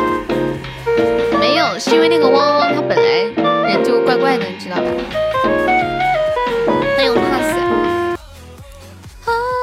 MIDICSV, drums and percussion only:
0, 0, Header, 1, 2, 480
1, 0, Start_track
1, 0, Tempo, 343446
1, 873, Time_signature, 3, 2, 24, 8
1, 11397, End_track
2, 0, Start_track
2, 0, Title_t, "Drums"
2, 411, Note_on_c, 9, 51, 62
2, 551, Note_off_c, 9, 51, 0
2, 895, Note_on_c, 9, 51, 57
2, 1034, Note_off_c, 9, 51, 0
2, 1359, Note_on_c, 9, 44, 52
2, 1359, Note_on_c, 9, 51, 67
2, 1498, Note_off_c, 9, 44, 0
2, 1498, Note_off_c, 9, 51, 0
2, 1652, Note_on_c, 9, 38, 39
2, 1653, Note_on_c, 9, 51, 45
2, 1791, Note_off_c, 9, 38, 0
2, 1793, Note_off_c, 9, 51, 0
2, 1840, Note_on_c, 9, 51, 64
2, 1980, Note_off_c, 9, 51, 0
2, 2323, Note_on_c, 9, 51, 59
2, 2463, Note_off_c, 9, 51, 0
2, 2610, Note_on_c, 9, 38, 86
2, 2612, Note_on_c, 9, 51, 72
2, 2750, Note_off_c, 9, 38, 0
2, 2752, Note_off_c, 9, 51, 0
2, 2798, Note_on_c, 9, 44, 58
2, 2938, Note_off_c, 9, 44, 0
2, 3096, Note_on_c, 9, 51, 46
2, 3236, Note_off_c, 9, 51, 0
2, 3285, Note_on_c, 9, 51, 54
2, 3425, Note_off_c, 9, 51, 0
2, 3447, Note_on_c, 9, 38, 25
2, 3587, Note_off_c, 9, 38, 0
2, 3604, Note_on_c, 9, 38, 48
2, 3743, Note_off_c, 9, 38, 0
2, 3756, Note_on_c, 9, 51, 58
2, 3896, Note_off_c, 9, 51, 0
2, 4241, Note_on_c, 9, 44, 59
2, 4241, Note_on_c, 9, 51, 64
2, 4381, Note_off_c, 9, 44, 0
2, 4381, Note_off_c, 9, 51, 0
2, 4722, Note_on_c, 9, 51, 63
2, 4862, Note_off_c, 9, 51, 0
2, 5208, Note_on_c, 9, 51, 62
2, 5348, Note_off_c, 9, 51, 0
2, 5687, Note_on_c, 9, 51, 60
2, 5826, Note_off_c, 9, 51, 0
2, 5853, Note_on_c, 9, 38, 30
2, 5993, Note_off_c, 9, 38, 0
2, 6001, Note_on_c, 9, 38, 47
2, 6140, Note_off_c, 9, 38, 0
2, 6161, Note_on_c, 9, 44, 59
2, 6161, Note_on_c, 9, 51, 76
2, 6301, Note_off_c, 9, 44, 0
2, 6301, Note_off_c, 9, 51, 0
2, 6651, Note_on_c, 9, 51, 52
2, 6791, Note_off_c, 9, 51, 0
2, 6947, Note_on_c, 9, 38, 43
2, 7087, Note_off_c, 9, 38, 0
2, 7136, Note_on_c, 9, 44, 55
2, 7136, Note_on_c, 9, 51, 57
2, 7276, Note_off_c, 9, 44, 0
2, 7276, Note_off_c, 9, 51, 0
2, 7421, Note_on_c, 9, 51, 41
2, 7560, Note_off_c, 9, 51, 0
2, 7604, Note_on_c, 9, 51, 52
2, 7744, Note_off_c, 9, 51, 0
2, 7914, Note_on_c, 9, 38, 42
2, 8054, Note_off_c, 9, 38, 0
2, 8091, Note_on_c, 9, 51, 50
2, 8230, Note_off_c, 9, 51, 0
2, 8387, Note_on_c, 9, 51, 67
2, 8527, Note_off_c, 9, 51, 0
2, 8563, Note_on_c, 9, 44, 49
2, 8702, Note_off_c, 9, 44, 0
2, 9033, Note_on_c, 9, 38, 39
2, 9035, Note_on_c, 9, 51, 62
2, 9173, Note_off_c, 9, 38, 0
2, 9174, Note_off_c, 9, 51, 0
2, 9335, Note_on_c, 9, 36, 54
2, 9475, Note_off_c, 9, 36, 0
2, 9528, Note_on_c, 9, 51, 60
2, 9667, Note_off_c, 9, 51, 0
2, 9997, Note_on_c, 9, 44, 47
2, 9997, Note_on_c, 9, 51, 58
2, 10137, Note_off_c, 9, 44, 0
2, 10137, Note_off_c, 9, 51, 0
2, 10294, Note_on_c, 9, 38, 49
2, 10296, Note_on_c, 9, 51, 46
2, 10434, Note_off_c, 9, 38, 0
2, 10435, Note_off_c, 9, 51, 0
2, 10466, Note_on_c, 9, 51, 61
2, 10606, Note_off_c, 9, 51, 0
2, 10958, Note_on_c, 9, 51, 52
2, 11098, Note_off_c, 9, 51, 0
2, 11397, End_track
0, 0, End_of_file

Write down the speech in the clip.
没有，是因为那个汪汪汪他本来人就怪怪的，你知道吧？欢迎 pass。啊